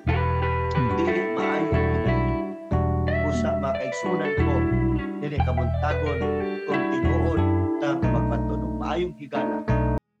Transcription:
0.06 1.09 E1 loud
0.06 0.41 G4 medium
0.06 0.40 B4 loud
0.42 0.72 G4 medium
0.42 0.73 B4 medium
0.75 1.05 G4 medium
0.75 1.06 B4 medium
0.89 1.23 G3 medium
0.89 1.23 D4 medium
0.89 1.23 F#4 medium
1.07 1.38 E4 medium
1.07 1.39 A4 medium
1.38 1.61 G3 medium
1.38 1.62 D4 medium
1.38 1.72 E4 medium
1.38 1.62 F#4 medium
1.43 1.73 A4 medium
1.72 1.98 E1 medium
1.72 1.95 G3 medium
1.72 1.95 D4 medium
1.72 2.04 E4 medium
1.72 1.96 F#4 medium
1.72 2.06 A4 medium
2.05 2.31 B1 medium
2.05 2.50 G3 medium
2.05 2.50 D4 medium
2.05 2.39 E4 medium
2.05 2.51 F#4 medium
2.71 3.75 E1 loud
2.71 3.60 G3 medium
2.71 3.61 D4 medium
2.71 3.61 F#4 loud
3.08 3.71 E5 loud
3.75 3.92 D5 medium
3.92 4.23 B4 medium
4.04 4.27 G3 medium
4.04 4.27 D4 medium
4.04 4.28 F#4 medium
4.25 4.39 A4 medium
4.37 4.64 E1 medium
4.37 5.26 G3 medium
4.37 5.27 D4 medium
4.37 5.03 E4 loud
4.37 5.27 F#4 medium
4.71 4.97 B1 medium
5.38 6.40 E1 loud
5.38 5.57 G5 medium
5.57 5.74 E5 medium
5.74 5.89 D5 medium
5.91 6.05 B4 medium
6.06 6.24 A#4 loud
6.21 6.54 G3 medium
6.21 6.54 D4 medium
6.21 6.55 F#4 medium
6.21 6.40 A4 medium
6.40 6.71 G4 medium
6.70 6.93 G3 medium
6.70 6.93 D4 medium
6.70 8.01 E4 loud
6.70 6.94 F#4 medium
7.03 7.29 E1 medium
7.03 7.26 G3 medium
7.03 7.26 D4 medium
7.03 7.27 F#4 medium
7.37 7.62 F#2 medium
7.37 7.81 D4 medium
7.37 7.81 G4 medium
7.37 7.82 A4 medium
8.02 9.05 B1 loud
8.02 8.91 A3 medium
8.02 8.91 D4 medium
8.02 8.92 D#4 loud
9.35 9.58 A3 medium
9.35 9.58 D4 medium
9.35 9.58 D#4 loud
9.68 9.95 B1 medium
9.68 9.98 A3 medium
9.68 9.98 D4 medium
9.68 9.98 D#4 loud

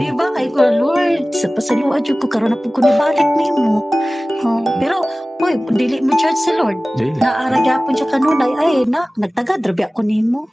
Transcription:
0.00 0.95 D4 medium
0.00 1.33 F#4 medium
0.00 0.92 A5 medium
0.21 1.71 A4 medium
0.58 1.71 D5 medium
0.96 1.70 D4 medium
1.34 1.71 F#4 medium
1.70 3.19 D4 medium
1.70 2.41 B5 medium
2.08 3.56 G4 medium
2.46 3.93 B4 medium
2.82 3.93 D5 medium
2.82 3.21 G5 medium
3.18 3.93 D4 medium
3.18 3.88 A5 medium
3.57 3.93 G4 medium
3.92 5.38 E4 medium
3.92 4.61 G5 medium
4.30 5.74 G4 medium
4.66 6.12 B4 medium
4.66 5.71 G5 medium
5.03 6.12 E5 medium
5.40 6.10 E4 medium
5.76 6.12 G4 medium
6.12 7.56 E4 medium
6.12 6.80 A5 medium
6.49 7.93 A4 medium
6.85 8.30 C5 medium
7.21 8.30 E5 medium
7.21 7.58 G5 medium
7.56 8.30 E4 medium
7.56 8.24 A5 medium
7.94 8.30 A4 medium
8.22 8.29 D6 medium
8.28 8.84 D4 medium
8.28 8.84 B5 medium
8.67 8.84 F#4 medium

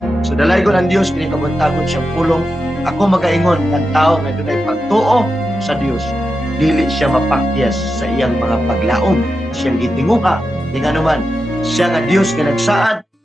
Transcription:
0.00 0.63 D#2 medium
0.00 0.61 D#2 medium
0.00 0.41 G#3 medium
0.00 0.60 G#3 soft
0.00 0.61 C4 soft
0.00 0.62 F4 soft
0.34 0.67 A#3 medium
0.61 3.16 F1 medium
0.61 3.16 F2 soft
0.61 3.14 G#3 soft
0.61 3.15 C4 soft
0.61 3.16 F4 soft
0.61 3.16 F5 soft
0.61 3.16 G#5 soft
0.65 3.17 F2 soft
0.65 0.97 C4 medium
0.65 3.16 C5 soft
0.98 1.31 C#4 medium
1.30 1.61 D#4 medium
1.62 1.95 F4 medium
1.94 2.25 G4 medium
2.25 2.56 F4 medium
2.58 2.73 C4 medium
2.75 2.81 C#4 medium
2.90 2.98 D#4 medium
3.17 4.45 G1 soft
3.17 4.45 G2 soft
3.17 4.44 G2 soft
3.17 4.42 A#3 soft
3.17 4.43 E4 soft
3.17 3.54 E4 medium
3.17 4.45 A#4 soft
3.17 4.47 E5 soft
3.17 4.45 G5 soft
3.53 3.84 D4 medium
3.84 4.03 C4 medium
4.01 4.16 D4 medium
4.16 4.24 E4 medium
4.45 5.75 G#1 soft
4.45 5.75 G#2 soft
4.45 5.71 G#2 soft
4.45 5.70 C4 soft
4.45 5.71 F4 soft
4.45 4.63 F4 medium
4.45 5.72 C5 soft
4.45 8.24 F5 soft
4.65 4.71 D#4 medium
4.79 5.10 C#4 medium
5.10 5.42 C4 medium
5.43 5.77 G3 medium
5.72 8.24 C#2 medium
5.72 8.24 C#2 soft
5.72 6.07 G#3 soft
5.72 8.23 C#4 soft
5.72 8.24 F4 soft
5.72 8.24 C#5 medium
6.07 6.38 A#3 medium
6.39 6.70 C4 medium
6.71 7.02 C#4 medium
7.02 7.33 D#4 medium
7.34 7.42 C#4 medium
7.65 7.71 G3 medium
7.81 7.95 G#3 soft
7.96 8.30 A#3 medium
8.26 9.55 D#2 soft
8.26 9.51 D#2 soft
8.26 9.55 D#2 medium
8.26 9.50 C4 soft
8.26 8.60 C4 medium
8.26 9.51 D#4 soft
8.26 9.55 C5 medium
8.26 9.52 D#5 medium
8.26 9.53 F#5 soft
8.60 8.93 A#3 medium
8.92 9.07 G#3 medium
9.08 9.24 A#3 medium
9.23 9.54 C4 medium
9.51 10.79 F2 soft
9.51 10.76 G#3 soft
9.51 10.77 C#4 soft
9.51 9.73 C#4 medium
9.51 12.87 C#5 medium
9.51 12.04 F5 soft
9.56 10.80 F1 soft
9.56 10.78 F2 soft
9.71 9.87 C4 medium
9.87 10.18 A#3 medium
10.20 10.50 G#3 medium
10.79 12.87 A#1 medium
10.79 12.87 A#2 soft
10.79 10.89 C4 medium
10.79 12.03 C#4 soft
11.15 11.45 C#4 medium
11.46 11.80 D#4 medium
11.79 12.13 F4 medium
12.07 12.87 C#4 soft
12.07 12.87 G5 medium
12.11 12.44 G4 medium
12.43 12.72 F4 medium
12.73 12.79 G4 medium

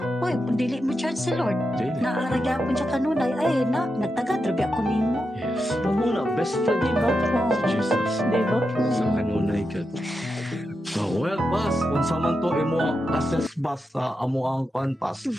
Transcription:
0.02 0.30 B2 medium
0.02 1.31 B4 medium
0.32 0.85 G3 soft
0.32 0.85 B3 soft
0.32 0.85 E4 soft
0.89 1.14 G3 soft
0.89 1.14 B3 soft
0.89 1.14 E4 soft
1.18 1.45 B2 soft
1.32 1.46 C5 medium
1.45 1.99 F#3 soft
1.45 1.99 B3 soft
1.45 1.99 D#4 soft
1.45 1.59 D#5 medium
1.60 1.74 E5 medium
1.73 1.88 F#5 medium
1.88 2.02 E5 medium
2.02 2.29 F#3 soft
2.02 2.29 B3 soft
2.02 2.29 D#4 soft
2.02 2.17 D#5 medium
2.17 2.31 C5 medium
2.30 2.59 E2 soft
2.30 2.45 B4 medium
2.46 2.60 D5 medium
2.59 3.13 G3 soft
2.59 3.13 B3 soft
2.59 3.14 E4 soft
2.59 2.74 C5 medium
2.75 2.89 D5 medium
2.88 3.17 E5 medium
3.16 3.42 G3 soft
3.16 3.43 B3 soft
3.16 3.43 E4 soft
3.16 3.31 D5 medium
3.32 3.46 B4 medium
3.45 3.73 C3 soft
3.45 3.59 C5 medium
3.59 3.74 E5 medium
3.73 4.26 A3 soft
3.73 4.26 C4 soft
3.73 4.26 E4 soft
3.73 4.02 F#5 medium
4.01 4.15 E5 medium
4.16 4.30 F#5 medium
4.30 4.55 A3 soft
4.30 4.56 C4 soft
4.30 4.56 E4 soft
4.30 4.44 G5 medium
4.45 4.58 E5 medium
4.58 4.86 D#2 medium
4.58 4.72 F#5 medium
4.73 4.86 A5 medium
4.86 5.39 A3 soft
4.86 5.39 B3 soft
4.86 5.39 F#4 soft
4.86 5.00 G5 medium
5.01 5.15 E5 medium
5.14 5.42 F#5 medium
5.42 5.68 A3 soft
5.42 5.68 B3 soft
5.42 5.68 F#4 soft
5.42 5.56 E5 medium
5.57 5.71 D#5 medium
5.70 5.97 D#2 soft
5.70 5.84 B4 medium
5.85 5.98 G4 medium
5.98 6.50 A3 soft
5.98 6.50 B3 soft
5.98 6.24 F#4 soft
5.98 6.12 A4 medium
6.12 6.26 G4 medium
6.25 6.39 F#4 medium
6.40 6.53 G4 medium
6.53 6.78 A3 soft
6.53 6.79 B3 soft
6.53 6.79 F#4 soft
6.53 6.67 A4 medium
6.68 6.81 C5 medium
6.81 7.08 E2 medium
6.81 6.95 B4 medium
6.96 7.09 D5 medium
7.08 7.60 G3 soft
7.08 7.61 B3 soft
7.08 7.61 E4 soft
7.08 7.22 C5 medium
7.23 7.37 D5 medium
7.36 7.50 E5 medium
7.51 7.64 C5 medium
7.64 7.89 G3 soft
7.64 7.89 B3 soft
7.64 7.90 E4 medium
7.64 7.78 D5 medium
7.79 7.92 B4 medium
7.91 8.19 A2 medium
7.91 8.05 C5 medium
8.06 8.20 E5 medium
8.19 8.45 F#3 soft
8.19 8.45 A3 soft
8.19 8.45 F#4 soft
8.19 8.33 D5 medium
8.34 8.48 C5 medium
8.47 8.76 B2 medium
8.47 8.62 B4 medium
8.62 8.76 C5 medium
8.75 9.02 D#3 soft
8.75 9.02 A3 soft
8.75 9.03 F#4 soft
8.75 8.90 D#5 medium
8.91 9.06 F#5 medium
9.05 9.34 E2 medium
9.05 10.80 E5 medium
9.35 9.89 E3 soft
9.35 9.89 G3 soft
9.35 9.89 G4 soft
9.93 10.19 E3 soft
9.93 10.20 G3 soft
9.93 10.20 G4 soft
10.22 10.50 B2 soft
10.52 11.06 E3 soft
10.52 11.06 G3 soft
10.52 11.06 G4 soft
11.10 11.36 E3 soft
11.10 11.36 G3 soft
11.10 11.36 G4 soft
11.38 11.66 E1 medium
11.38 11.66 E2 medium
11.38 11.66 B4 medium
11.38 11.66 G#5 medium
11.38 11.67 B5 medium
11.67 11.93 G#3 soft
11.67 11.93 B3 soft
11.67 11.93 E4 soft
11.67 11.81 C#5 medium
11.67 11.81 C#6 medium
11.81 11.95 D#5 medium
11.81 11.96 D#6 medium
11.95 12.23 E1 medium
11.95 12.23 E2 medium
11.95 12.22 E5 medium
11.95 12.22 B5 medium
11.95 12.24 E6 medium
12.23 12.49 G#3 soft
12.23 12.49 B3 soft
12.23 12.49 E4 soft
12.23 12.50 D#5 medium
12.23 12.51 D#6 medium
12.51 12.79 E1 soft
12.51 12.79 E2 medium
12.51 12.78 C#5 medium
12.51 12.78 A5 medium
12.51 12.79 C#6 medium
12.79 13.05 A3 soft
12.79 13.05 C#4 soft
12.79 13.06 E4 soft
12.79 13.06 F#5 medium
12.79 13.08 F#6 medium
13.07 13.35 E1 medium
13.07 13.36 E2 medium
13.07 13.47 E5 medium
13.07 13.47 C#6 medium
13.07 13.47 E6 medium
13.36 13.47 A3 soft
13.36 13.47 C#4 soft
13.36 13.47 E4 soft

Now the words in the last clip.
oy, dili mo charge si Lord. Dili. Naaragyapon siya kanunay, ay, na, nagtagad, rabi ako nimo. Yes. Amo na best friend Diba? nato, Oo. si Jesus. Di ba? sa Mm-mm. kanunay gud. So, well, pas, unsa man to imo assess bas sa amo ang kwan pas,